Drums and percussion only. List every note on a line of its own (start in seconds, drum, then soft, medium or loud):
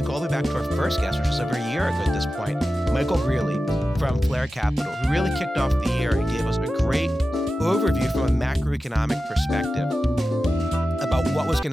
0.03 closed hi-hat medium
0.17 closed hi-hat medium
0.29 closed hi-hat medium
0.44 snare loud
0.57 snare soft
0.57 closed hi-hat soft
0.71 closed hi-hat medium
0.85 closed hi-hat soft
0.98 kick medium
0.98 closed hi-hat medium
1.12 closed hi-hat medium
1.25 kick loud
1.25 closed hi-hat medium
1.38 closed hi-hat medium
1.53 snare loud
1.66 snare soft
1.66 closed hi-hat medium
1.79 open hi-hat medium
1.93 snare soft
1.93 closed hi-hat medium
2.06 kick loud
2.06 closed hi-hat loud
2.20 closed hi-hat medium
2.33 closed hi-hat medium
2.46 closed hi-hat medium
2.61 snare loud
2.74 snare soft
2.74 closed hi-hat soft
2.87 kick loud
2.87 closed hi-hat medium
3.01 snare soft
3.01 closed hi-hat soft
3.14 kick medium
3.14 snare medium
3.41 high tom medium
3.55 high tom medium
3.68 mid tom medium
3.82 mid tom medium
3.95 floor tom loud
4.09 floor tom loud
4.22 kick loud
4.22 crash medium
4.50 closed hi-hat medium
4.63 kick medium
4.77 snare loud
4.77 closed hi-hat medium
4.91 snare soft
5.04 kick loud
5.04 closed hi-hat medium
5.31 closed hi-hat medium
5.58 closed hi-hat medium
5.71 kick medium
5.85 snare loud
5.85 closed hi-hat loud
6.12 kick loud
6.12 closed hi-hat medium
6.26 snare soft
6.39 closed hi-hat loud
6.66 closed hi-hat medium
6.79 kick medium
6.92 snare loud
6.92 closed hi-hat loud
7.07 snare soft
7.20 kick loud
7.20 closed hi-hat medium
7.34 snare soft
7.47 closed hi-hat medium
7.74 closed hi-hat medium
7.87 kick loud
8.01 snare loud
8.01 closed hi-hat loud
8.15 snare soft
8.28 kick loud
8.28 closed hi-hat medium
8.55 kick loud
8.55 closed hi-hat loud
8.83 closed hi-hat medium
8.96 kick medium
9.09 snare loud
9.09 closed hi-hat medium
9.24 snare soft
9.36 kick loud
9.36 closed hi-hat medium
9.51 snare soft
9.63 closed hi-hat medium
9.91 closed hi-hat medium
10.04 kick loud
10.18 snare loud
10.18 closed hi-hat medium
10.44 kick loud
10.44 crash medium
10.59 snare soft
10.71 closed hi-hat loud
10.99 closed hi-hat medium
11.12 kick medium
11.25 snare loud
11.25 closed hi-hat loud
11.41 snare soft
11.53 kick medium
11.53 closed hi-hat medium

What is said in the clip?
go all the way back to our first guest, which was over a year ago at this point, Michael Greeley from Flare Capital, who really kicked off the year and gave us a great overview from a macroeconomic perspective about what was going